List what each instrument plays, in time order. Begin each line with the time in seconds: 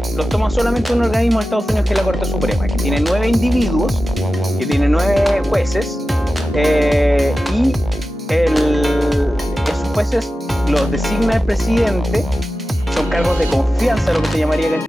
Already playing: wobble bass A#1, ambient pad C#3 G#3 A#3 F4
0.04 tambourine
0.21 closed hi-hat, tambourine
0.31 wobble bass F#1, ambient pad F#3 F#4, kick, closed hi-hat, tambourine
0.59 cross-stick, tambourine
0.76 wobble bass C#2, kick, closed hi-hat, tambourine
0.86 clap, closed hi-hat, tambourine
1.03 closed hi-hat, tambourine
1.14 kick, tambourine
1.31 closed hi-hat, tambourine
1.41 closed hi-hat, tambourine
1.60 tambourine
1.68 wobble bass A#1, kick, cross-stick, tambourine
1.86 closed hi-hat, tambourine
1.96 clap, closed hi-hat, tambourine
2.14 wobble bass F#1, cross-stick
2.24 tambourine
2.41 closed hi-hat, tambourine
2.51 wobble bass F#1, ambient pad F4, kick, closed hi-hat, tambourine
2.69 closed hi-hat
2.78 wobble bass A#1, cross-stick, tambourine
2.96 kick, closed hi-hat, tambourine
3.06 clap, closed hi-hat, tambourine
3.23 closed hi-hat, tambourine
3.33 wobble bass C#2, kick, tambourine
3.51 closed hi-hat, tambourine
3.60 wobble bass F#1, closed hi-hat, tambourine
3.79 tambourine
3.89 kick, tambourine
4.06 closed hi-hat, tambourine
4.16 wobble bass F#2, closed hi-hat, tambourine
4.33 cross-stick, tambourine
4.44 tambourine
4.62 closed hi-hat, tambourine
4.71 wobble bass A#1, ambient pad C#3 F4, kick, closed hi-hat, tambourine
4.99 cross-stick, tambourine
5.16 wobble bass G#1, tine electric piano C#4 F4 G#4 C5, kick, closed hi-hat, tambourine
5.26 clap, closed hi-hat, tambourine
5.44 closed hi-hat, tambourine
5.54 kick, tambourine
5.71 closed hi-hat, tambourine
5.82 closed hi-hat, tambourine
6.00 tambourine
6.09 wobble bass D#2, tine electric piano C#4 F4 G#4 C5, kick, cross-stick, tambourine
6.27 closed hi-hat, tambourine
6.36 clap, closed hi-hat, tambourine
6.54 wobble bass A#1, cross-stick
6.64 tine electric piano C#4 F4 G#4 C5, tambourine
6.82 closed hi-hat, tambourine
6.92 wobble bass A#1, kick, closed hi-hat, tambourine
7.19 wobble bass C#2, cross-stick, tambourine
7.37 tine electric piano C#4 F4 G#4 C5, kick, closed hi-hat, tambourine
7.46 clap, closed hi-hat, tambourine
7.64 closed hi-hat, tambourine
7.74 wobble bass G#1, kick, tambourine
7.92 closed hi-hat, tambourine
8.01 closed hi-hat, tambourine
8.19 tambourine
8.29 kick, tambourine
8.47 tine electric piano C#4 F4 G#4 C5, closed hi-hat, tambourine
8.57 wobble bass A#1, clap, closed hi-hat, tambourine
8.74 cross-stick
8.83 tine electric piano C#4 F4 G#4 A#4, tambourine
9.01 closed hi-hat, tambourine
9.11 wobble bass F#1, ambient pad F3 G#3 A#3, kick, closed hi-hat, tambourine
9.39 cross-stick, tambourine
9.56 wobble bass C#2, tine electric piano C#4 F4 G#4 A#4, kick, closed hi-hat, tambourine
9.67 clap, closed hi-hat, tambourine
9.84 closed hi-hat, tambourine
9.94 kick, tambourine
10.12 closed hi-hat, tambourine
10.21 closed hi-hat, tambourine
10.40 tambourine
10.49 wobble bass A#1, tine electric piano C#4 F4 G#4 A#4, kick, cross-stick, tambourine
10.67 closed hi-hat, tambourine
10.77 clap, closed hi-hat, tambourine
10.94 wobble bass F#1, cross-stick
11.04 tine electric piano C#4 F4 G#4 A#4, tambourine
11.22 closed hi-hat, tambourine
11.32 wobble bass F#1, kick, closed hi-hat, tambourine
11.50 closed hi-hat, tambourine
11.59 wobble bass A#1, cross-stick, tambourine
11.77 tine electric piano C#4 F4 G#4 A#4, kick, closed hi-hat, tambourine
11.87 closed hi-hat, tambourine
12.05 closed hi-hat, tambourine
12.14 wobble bass C#2, kick, tambourine
12.32 closed hi-hat, tambourine
12.42 closed hi-hat, tambourine, reverse cymbal
12.60 closed hi-hat, tambourine
12.69 kick, tambourine
12.87 tine electric piano C#4 F4 G#4 A#4, tambourine
12.92 closed hi-hat
12.97 wobble bass F#1, clap, closed hi-hat, tambourine
13.15 cross-stick
13.24 tine electric piano C#4 F4 G#4 C5, kick, tambourine
13.42 closed hi-hat, tambourine
13.52 wobble bass A#1, ambient pad C#3 F4, kick, closed hi-hat, tambourine
13.71 string section A#4
13.79 cross-stick, tambourine
13.84 cross-stick
13.88 cross-stick
13.93 string section D#5, cross-stick, tambourine
13.97 slap bass G#1, tine electric piano C#4 F4 G#4 C5, kick, cross-stick, closed hi-hat
14.00 cross-stick
14.02 cross-stick
14.05 cross-stick, clap, tambourine
14.13 clap
14.16 clap
14.25 clap, closed hi-hat, tambourine
14.31 string section G#5, kick, clap, tambourine
14.52 closed hi-hat, tambourine
14.62 closed hi-hat, tambourine
14.81 tambourine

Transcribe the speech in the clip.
los toma solamente un organismo de Estados Unidos que es la Corte Suprema, que tiene nueve individuos, que tiene nueve jueces, eh, y esos jueces los designa el presidente, son cargos de confianza, lo que se llamaría acá en